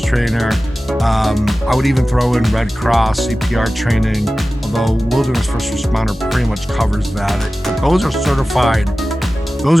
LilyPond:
<<
  \new Staff \with { instrumentName = "Synth stab" } { \time 4/4 \key cis \minor \tempo 4 = 124 <cis' e' gis' cis''>16 r8 <cis' e' gis' e''>16 r8. <cis' e' gis' cis''>16 r8 <cis' e' gis' dis''>16 r8 <cis' e' gis' cis''>8. | <b dis' fis' b'>16 r8 <b dis' fis' dis''>16 r8. <b dis' fis' b'>16 r8 <b dis' fis' cis''>16 r8 <b dis' fis' b'>8. | <cis' e' gis' cis''>16 r8 <cis' e' gis' e''>16 r8. <cis' e' gis' cis''>16 r8 <cis' e' gis' dis''>16 r8 <cis' e' gis' cis''>8. | <cis' fis' gis' cis''>16 r8 <cis' fis' gis' e''>16 r8. <cis' fis' gis' cis''>16 r4 <cis' fis' gis' e''>8. <cis' fis' gis' e''>16 |
<cis' e' cis''>16 r8 <cis' e' gis' e''>16 r8. <cis' e' gis' cis''>16 r8 <cis' e' gis' dis''>16 r8 <cis' e' gis' cis''>8. | }
  \new Staff \with { instrumentName = "Synth pluck" } { \clef bass \time 4/4 \key cis \minor r1 | r1 | r1 | r1 |
e'16 gis16 gis16 e'16 gis16 gis16 fis'16 gis16 gis16 dis'16 gis16 e'4 r16 | }
  \new Staff \with { instrumentName = "Analog synth bass" } { \clef bass \time 4/4 \key cis \minor cis,1 | b,,1 | cis,1 | fis,,1 |
cis,1 | }
  \new DrumStaff \with { instrumentName = "Drums" } \drummode { \time 4/4 <hh bd>16 hh16 hho16 hh16 <hh bd sn>16 <cgho hh>16 hho16 <cgl hh>16 <hh bd>16 <cgl hh>16 <cgho hho>16 hh16 <hh bd sn>8 hho16 <cgho hh>16 | <hh bd>16 hh16 hho16 hh16 <hh bd sn>16 <cgho hh>16 hho16 <cgl hh bd>16 <hh bd>16 <cgl hh>16 <cgho hho>16 <cgl hh>16 <hh bd sn>8 hho16 <cgho hh>16 | <hh bd>16 hh16 hho16 hh16 <hh bd sn>16 <cgho hh>16 hho16 <cgl hh>16 <hh bd>16 <cgl hh>16 <cgho hho>16 hh16 <hh bd sn>8 hho16 <cgho hh>16 | <hh bd>16 hh16 hho16 hh16 <hh bd sn>16 <cgho hh>16 hho16 <cgl hh bd>16 <hh bd>16 <cgl hh>16 <cgho hho>16 <cgl hh>16 <hh bd sn>16 <hc hh>16 hho16 <hc cgho hh>16 |
<hh bd>16 hh16 hho16 hh16 <hh bd sn>16 <cgho hh>16 hho16 <cgl hh>16 <hh bd>16 <cgl hh>16 <cgho hho>16 hh16 <hh bd sn>8 hho16 <cgho hh>16 | }
>>